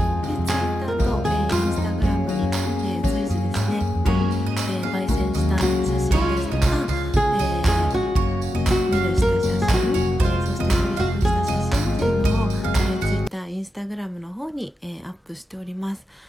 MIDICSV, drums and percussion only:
0, 0, Header, 1, 2, 480
1, 0, Start_track
1, 0, Tempo, 511073
1, 1895, Time_signature, 4, 2, 24, 8
1, 12467, End_track
2, 0, Start_track
2, 0, Title_t, "Drums"
2, 223, Note_on_c, 9, 54, 47
2, 317, Note_off_c, 9, 54, 0
2, 446, Note_on_c, 9, 54, 90
2, 462, Note_on_c, 9, 39, 113
2, 540, Note_off_c, 9, 54, 0
2, 556, Note_off_c, 9, 39, 0
2, 936, Note_on_c, 9, 54, 48
2, 940, Note_on_c, 9, 36, 104
2, 1030, Note_off_c, 9, 54, 0
2, 1034, Note_off_c, 9, 36, 0
2, 1176, Note_on_c, 9, 54, 51
2, 1270, Note_off_c, 9, 54, 0
2, 1410, Note_on_c, 9, 39, 114
2, 1428, Note_on_c, 9, 54, 79
2, 1504, Note_off_c, 9, 39, 0
2, 1522, Note_off_c, 9, 54, 0
2, 1654, Note_on_c, 9, 54, 49
2, 1748, Note_off_c, 9, 54, 0
2, 1896, Note_on_c, 9, 36, 115
2, 1914, Note_on_c, 9, 54, 33
2, 1990, Note_off_c, 9, 36, 0
2, 2008, Note_off_c, 9, 54, 0
2, 2148, Note_on_c, 9, 54, 47
2, 2242, Note_off_c, 9, 54, 0
2, 2377, Note_on_c, 9, 39, 115
2, 2378, Note_on_c, 9, 54, 90
2, 2471, Note_off_c, 9, 39, 0
2, 2472, Note_off_c, 9, 54, 0
2, 2621, Note_on_c, 9, 54, 30
2, 2715, Note_off_c, 9, 54, 0
2, 2855, Note_on_c, 9, 36, 101
2, 2860, Note_on_c, 9, 54, 49
2, 2949, Note_off_c, 9, 36, 0
2, 2954, Note_off_c, 9, 54, 0
2, 3104, Note_on_c, 9, 54, 51
2, 3198, Note_off_c, 9, 54, 0
2, 3332, Note_on_c, 9, 39, 100
2, 3344, Note_on_c, 9, 54, 77
2, 3426, Note_off_c, 9, 39, 0
2, 3438, Note_off_c, 9, 54, 0
2, 3571, Note_on_c, 9, 54, 47
2, 3665, Note_off_c, 9, 54, 0
2, 3807, Note_on_c, 9, 49, 90
2, 3811, Note_on_c, 9, 36, 106
2, 3901, Note_off_c, 9, 49, 0
2, 3905, Note_off_c, 9, 36, 0
2, 4046, Note_on_c, 9, 54, 67
2, 4058, Note_off_c, 9, 54, 0
2, 4058, Note_on_c, 9, 54, 51
2, 4152, Note_off_c, 9, 54, 0
2, 4293, Note_on_c, 9, 54, 93
2, 4295, Note_on_c, 9, 39, 103
2, 4387, Note_off_c, 9, 54, 0
2, 4389, Note_off_c, 9, 39, 0
2, 4535, Note_on_c, 9, 54, 62
2, 4629, Note_off_c, 9, 54, 0
2, 4777, Note_on_c, 9, 36, 105
2, 4779, Note_on_c, 9, 54, 51
2, 4871, Note_off_c, 9, 36, 0
2, 4873, Note_off_c, 9, 54, 0
2, 5010, Note_on_c, 9, 54, 72
2, 5018, Note_off_c, 9, 54, 0
2, 5018, Note_on_c, 9, 54, 53
2, 5112, Note_off_c, 9, 54, 0
2, 5246, Note_on_c, 9, 39, 119
2, 5266, Note_on_c, 9, 54, 76
2, 5340, Note_off_c, 9, 39, 0
2, 5360, Note_off_c, 9, 54, 0
2, 5499, Note_on_c, 9, 54, 44
2, 5500, Note_off_c, 9, 54, 0
2, 5500, Note_on_c, 9, 54, 52
2, 5594, Note_off_c, 9, 54, 0
2, 5738, Note_on_c, 9, 36, 112
2, 5738, Note_on_c, 9, 49, 103
2, 5752, Note_on_c, 9, 54, 36
2, 5832, Note_off_c, 9, 36, 0
2, 5832, Note_off_c, 9, 49, 0
2, 5846, Note_off_c, 9, 54, 0
2, 5979, Note_on_c, 9, 54, 71
2, 5984, Note_off_c, 9, 54, 0
2, 5984, Note_on_c, 9, 54, 54
2, 6078, Note_off_c, 9, 54, 0
2, 6217, Note_on_c, 9, 54, 92
2, 6221, Note_on_c, 9, 39, 109
2, 6223, Note_on_c, 9, 36, 108
2, 6311, Note_off_c, 9, 54, 0
2, 6315, Note_off_c, 9, 39, 0
2, 6317, Note_off_c, 9, 36, 0
2, 6461, Note_on_c, 9, 54, 70
2, 6462, Note_off_c, 9, 54, 0
2, 6462, Note_on_c, 9, 54, 31
2, 6556, Note_off_c, 9, 54, 0
2, 6701, Note_on_c, 9, 54, 56
2, 6705, Note_on_c, 9, 36, 105
2, 6795, Note_off_c, 9, 54, 0
2, 6799, Note_off_c, 9, 36, 0
2, 6939, Note_on_c, 9, 54, 59
2, 6947, Note_off_c, 9, 54, 0
2, 6947, Note_on_c, 9, 54, 78
2, 7041, Note_off_c, 9, 54, 0
2, 7180, Note_on_c, 9, 36, 112
2, 7183, Note_on_c, 9, 39, 117
2, 7193, Note_on_c, 9, 54, 93
2, 7274, Note_off_c, 9, 36, 0
2, 7277, Note_off_c, 9, 39, 0
2, 7287, Note_off_c, 9, 54, 0
2, 7424, Note_on_c, 9, 54, 48
2, 7518, Note_off_c, 9, 54, 0
2, 7659, Note_on_c, 9, 36, 118
2, 7753, Note_off_c, 9, 36, 0
2, 7902, Note_on_c, 9, 54, 66
2, 7908, Note_off_c, 9, 54, 0
2, 7908, Note_on_c, 9, 54, 51
2, 8001, Note_off_c, 9, 54, 0
2, 8133, Note_on_c, 9, 54, 96
2, 8141, Note_on_c, 9, 39, 110
2, 8142, Note_on_c, 9, 36, 98
2, 8227, Note_off_c, 9, 54, 0
2, 8235, Note_off_c, 9, 39, 0
2, 8236, Note_off_c, 9, 36, 0
2, 8383, Note_on_c, 9, 54, 32
2, 8386, Note_off_c, 9, 54, 0
2, 8386, Note_on_c, 9, 54, 70
2, 8480, Note_off_c, 9, 54, 0
2, 8617, Note_on_c, 9, 54, 56
2, 8620, Note_on_c, 9, 36, 119
2, 8711, Note_off_c, 9, 54, 0
2, 8714, Note_off_c, 9, 36, 0
2, 8855, Note_on_c, 9, 54, 61
2, 8862, Note_off_c, 9, 54, 0
2, 8862, Note_on_c, 9, 54, 76
2, 8956, Note_off_c, 9, 54, 0
2, 9098, Note_on_c, 9, 36, 104
2, 9102, Note_on_c, 9, 39, 120
2, 9104, Note_on_c, 9, 54, 91
2, 9191, Note_off_c, 9, 36, 0
2, 9196, Note_off_c, 9, 39, 0
2, 9198, Note_off_c, 9, 54, 0
2, 9342, Note_on_c, 9, 54, 50
2, 9347, Note_off_c, 9, 54, 0
2, 9347, Note_on_c, 9, 54, 61
2, 9441, Note_off_c, 9, 54, 0
2, 9578, Note_on_c, 9, 36, 111
2, 9588, Note_on_c, 9, 54, 37
2, 9672, Note_off_c, 9, 36, 0
2, 9682, Note_off_c, 9, 54, 0
2, 9820, Note_on_c, 9, 54, 67
2, 9914, Note_off_c, 9, 54, 0
2, 10051, Note_on_c, 9, 54, 106
2, 10056, Note_on_c, 9, 39, 118
2, 10059, Note_on_c, 9, 36, 118
2, 10145, Note_off_c, 9, 54, 0
2, 10150, Note_off_c, 9, 39, 0
2, 10153, Note_off_c, 9, 36, 0
2, 10297, Note_on_c, 9, 54, 34
2, 10298, Note_off_c, 9, 54, 0
2, 10298, Note_on_c, 9, 54, 69
2, 10392, Note_off_c, 9, 54, 0
2, 10525, Note_on_c, 9, 54, 54
2, 10540, Note_on_c, 9, 36, 106
2, 10619, Note_off_c, 9, 54, 0
2, 10634, Note_off_c, 9, 36, 0
2, 10770, Note_on_c, 9, 54, 59
2, 10775, Note_off_c, 9, 54, 0
2, 10775, Note_on_c, 9, 54, 79
2, 10869, Note_off_c, 9, 54, 0
2, 11009, Note_on_c, 9, 39, 124
2, 11015, Note_on_c, 9, 36, 97
2, 11028, Note_on_c, 9, 54, 85
2, 11103, Note_off_c, 9, 39, 0
2, 11109, Note_off_c, 9, 36, 0
2, 11122, Note_off_c, 9, 54, 0
2, 11258, Note_on_c, 9, 54, 59
2, 11259, Note_off_c, 9, 54, 0
2, 11259, Note_on_c, 9, 54, 48
2, 11353, Note_off_c, 9, 54, 0
2, 11497, Note_on_c, 9, 36, 114
2, 11511, Note_on_c, 9, 54, 39
2, 11591, Note_off_c, 9, 36, 0
2, 11605, Note_off_c, 9, 54, 0
2, 11740, Note_on_c, 9, 54, 49
2, 11742, Note_off_c, 9, 54, 0
2, 11742, Note_on_c, 9, 54, 74
2, 11836, Note_off_c, 9, 54, 0
2, 11975, Note_on_c, 9, 54, 94
2, 11976, Note_on_c, 9, 39, 112
2, 11980, Note_on_c, 9, 36, 112
2, 12069, Note_off_c, 9, 54, 0
2, 12070, Note_off_c, 9, 39, 0
2, 12074, Note_off_c, 9, 36, 0
2, 12220, Note_on_c, 9, 54, 77
2, 12314, Note_off_c, 9, 54, 0
2, 12467, End_track
0, 0, End_of_file